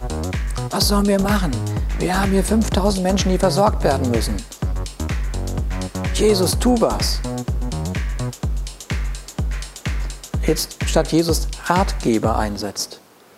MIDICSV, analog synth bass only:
0, 0, Header, 1, 2, 480
1, 0, Start_track
1, 0, Key_signature, 6, "major"
1, 0, Tempo, 476190
1, 820, Time_signature, 4, 2, 24, 8
1, 13186, End_track
2, 0, Start_track
2, 0, Title_t, "Analog synth bass"
2, 0, Program_c, 0, 38
2, 98, Note_on_c, 0, 39, 101
2, 234, Note_on_c, 0, 42, 100
2, 249, Note_off_c, 0, 39, 0
2, 306, Note_off_c, 0, 42, 0
2, 578, Note_on_c, 0, 47, 100
2, 672, Note_off_c, 0, 47, 0
2, 820, Note_on_c, 0, 32, 110
2, 912, Note_off_c, 0, 32, 0
2, 955, Note_on_c, 0, 32, 101
2, 1026, Note_off_c, 0, 32, 0
2, 1195, Note_on_c, 0, 30, 101
2, 1266, Note_off_c, 0, 30, 0
2, 1538, Note_on_c, 0, 44, 93
2, 1845, Note_off_c, 0, 44, 0
2, 1916, Note_on_c, 0, 32, 102
2, 2069, Note_off_c, 0, 32, 0
2, 2156, Note_on_c, 0, 32, 99
2, 2447, Note_off_c, 0, 32, 0
2, 2501, Note_on_c, 0, 37, 85
2, 2636, Note_on_c, 0, 32, 91
2, 2651, Note_off_c, 0, 37, 0
2, 2707, Note_off_c, 0, 32, 0
2, 2740, Note_on_c, 0, 37, 111
2, 2833, Note_off_c, 0, 37, 0
2, 2876, Note_on_c, 0, 37, 96
2, 2946, Note_off_c, 0, 37, 0
2, 3116, Note_on_c, 0, 35, 108
2, 3187, Note_off_c, 0, 35, 0
2, 3460, Note_on_c, 0, 49, 92
2, 3634, Note_off_c, 0, 49, 0
2, 3700, Note_on_c, 0, 37, 82
2, 3793, Note_off_c, 0, 37, 0
2, 3837, Note_on_c, 0, 49, 84
2, 3907, Note_off_c, 0, 49, 0
2, 3940, Note_on_c, 0, 41, 96
2, 4075, Note_on_c, 0, 44, 102
2, 4090, Note_off_c, 0, 41, 0
2, 4146, Note_off_c, 0, 44, 0
2, 4180, Note_on_c, 0, 37, 87
2, 4273, Note_off_c, 0, 37, 0
2, 4316, Note_on_c, 0, 37, 98
2, 4387, Note_off_c, 0, 37, 0
2, 4660, Note_on_c, 0, 42, 115
2, 4753, Note_off_c, 0, 42, 0
2, 4795, Note_on_c, 0, 42, 101
2, 4866, Note_off_c, 0, 42, 0
2, 5035, Note_on_c, 0, 39, 107
2, 5106, Note_off_c, 0, 39, 0
2, 5380, Note_on_c, 0, 30, 91
2, 5686, Note_off_c, 0, 30, 0
2, 5756, Note_on_c, 0, 42, 104
2, 5908, Note_off_c, 0, 42, 0
2, 5994, Note_on_c, 0, 42, 98
2, 6286, Note_off_c, 0, 42, 0
2, 6339, Note_on_c, 0, 46, 83
2, 6476, Note_on_c, 0, 42, 89
2, 6491, Note_off_c, 0, 46, 0
2, 6547, Note_off_c, 0, 42, 0
2, 6579, Note_on_c, 0, 35, 108
2, 6672, Note_off_c, 0, 35, 0
2, 6716, Note_on_c, 0, 35, 100
2, 6786, Note_off_c, 0, 35, 0
2, 6957, Note_on_c, 0, 30, 104
2, 7027, Note_off_c, 0, 30, 0
2, 7301, Note_on_c, 0, 47, 89
2, 7474, Note_off_c, 0, 47, 0
2, 7540, Note_on_c, 0, 35, 81
2, 7633, Note_off_c, 0, 35, 0
2, 7677, Note_on_c, 0, 47, 84
2, 7747, Note_off_c, 0, 47, 0
2, 7781, Note_on_c, 0, 39, 100
2, 7918, Note_on_c, 0, 42, 98
2, 7933, Note_off_c, 0, 39, 0
2, 7988, Note_off_c, 0, 42, 0
2, 8260, Note_on_c, 0, 47, 99
2, 8353, Note_off_c, 0, 47, 0
2, 13186, End_track
0, 0, End_of_file